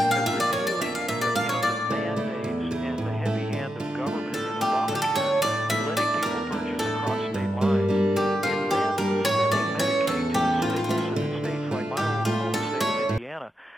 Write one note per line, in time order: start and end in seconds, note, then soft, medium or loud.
0.00 0.25 A#2 medium
0.00 0.25 A#3 soft
0.00 0.25 D4 soft
0.00 0.26 F4 soft
0.00 0.11 G5 medium
0.11 0.24 F5 medium
0.26 0.70 A#3 soft
0.26 0.70 D4 soft
0.26 0.70 F4 medium
0.26 0.39 E5 loud
0.40 0.52 D5 medium
0.53 1.06 F2 medium
0.53 0.66 C#5 medium
0.67 0.80 D5 medium
0.81 1.24 A#3 soft
0.81 1.25 D4 soft
0.81 1.25 F4 medium
0.81 0.95 E5 medium
0.95 1.08 F5 medium
1.08 1.61 A#2 medium
1.08 1.21 E5 medium
1.21 1.34 D5 medium
1.35 1.57 A#3 soft
1.35 1.57 D4 soft
1.35 1.58 F4 medium
1.35 1.48 F5 medium
1.49 1.62 C#5 medium
1.63 2.16 A2 medium
1.63 3.22 D5 medium
1.90 2.16 C#3 medium
1.90 2.15 A3 soft
1.90 2.16 E4 medium
2.16 2.44 C#3 soft
2.16 2.60 A3 soft
2.16 2.60 E4 medium
2.44 2.97 E2 medium
2.71 3.15 C#3 soft
2.71 3.15 A3 soft
2.71 3.15 E4 medium
2.98 3.51 A2 medium
3.25 3.47 A3 soft
3.25 3.48 C#4 soft
3.25 3.48 E4 soft
3.53 4.06 D3 medium
3.80 4.05 A3 medium
3.80 4.06 D4 soft
3.80 4.06 F4 medium
4.06 4.50 A3 soft
4.06 4.51 D4 soft
4.06 4.51 F4 medium
4.34 4.87 A2 medium
4.34 4.60 A4 medium
4.61 5.05 A3 soft
4.61 5.05 D4 soft
4.61 5.05 F4 medium
4.61 4.88 G4 medium
4.88 5.42 D3 medium
4.88 4.95 A4 medium
4.95 5.01 G4 medium
5.02 5.15 A4 medium
5.16 5.38 A3 medium
5.16 5.38 D4 soft
5.16 5.39 F4 medium
5.16 5.42 C#5 medium
5.42 5.97 A2 medium
5.42 5.69 D5 loud
5.70 5.97 A3 soft
5.70 5.97 D4 soft
5.70 5.97 E4 medium
5.70 5.96 E5 loud
5.97 6.42 A3 soft
5.97 6.42 D4 soft
5.97 6.42 E4 medium
5.97 6.25 D5 loud
6.23 6.78 E2 medium
6.23 6.75 A#4 medium
6.52 6.96 A3 medium
6.52 6.96 D4 soft
6.52 6.96 E4 medium
6.79 7.33 A2 medium
6.79 7.30 A4 medium
7.07 7.29 A3 soft
7.07 7.29 D4 soft
7.07 7.29 E4 medium
7.34 7.87 G2 medium
7.61 7.88 G3 medium
7.61 7.88 A#3 soft
7.61 7.88 D4 medium
7.89 8.33 G3 soft
7.89 8.33 A#3 soft
7.89 8.33 D4 medium
8.16 8.69 D3 medium
8.16 8.42 G4 medium
8.43 8.87 G3 soft
8.43 8.87 A#3 soft
8.43 8.88 D4 medium
8.43 8.69 F4 medium
8.71 9.24 G2 medium
8.71 8.98 G4 medium
8.98 9.20 G3 soft
8.98 9.20 A#3 soft
8.98 9.21 D4 medium
8.98 9.23 A#4 medium
9.25 9.78 A2 medium
9.25 9.51 C#5 loud
9.52 9.79 E3 soft
9.52 9.79 A3 soft
9.52 9.80 C#4 soft
9.52 9.77 D5 medium
9.79 10.24 E3 soft
9.79 10.24 A3 soft
9.79 10.24 C#4 medium
9.79 10.05 C#5 loud
10.07 10.60 E2 medium
10.07 10.35 A4 medium
10.34 10.78 E3 soft
10.34 10.79 A3 soft
10.34 10.79 C#4 soft
10.34 10.62 G4 medium
10.62 11.15 A2 medium
10.62 10.69 F4 medium
10.70 10.75 F4 soft
10.76 10.83 F4 medium
10.84 10.89 F4 medium
10.89 11.11 E3 soft
10.89 11.11 A3 soft
10.89 11.11 C#4 soft
10.89 10.97 F4 medium
10.98 11.05 F4 medium
11.16 11.70 D3 medium
11.44 11.70 A3 medium
11.44 11.70 D4 soft
11.44 11.71 F4 medium
11.71 12.15 A3 soft
11.71 12.15 D4 soft
11.71 12.16 F4 soft
11.97 12.52 A2 medium
11.97 12.23 G4 medium
12.25 12.70 A3 soft
12.25 12.70 D4 soft
12.25 12.51 F4 medium
12.25 12.71 F4 medium
12.54 13.07 D3 medium
12.54 12.80 A4 loud
12.81 13.03 A3 medium
12.81 13.03 D4 soft
12.81 13.03 F4 soft
12.81 13.06 C#5 medium
13.09 13.18 A2 medium